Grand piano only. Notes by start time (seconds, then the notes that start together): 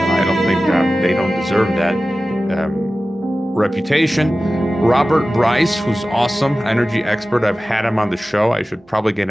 Already playing: F2 C3
0.03 G3
0.37 A#3
0.73 C4
1.10 A#3
1.49 G3
1.89 A#3
2.31 G3
2.75 A#3
3.22 C4
3.69 A#3
4.11 F1
4.21 C2
4.30 F3
4.41 G#3
4.51 C4
4.61 F4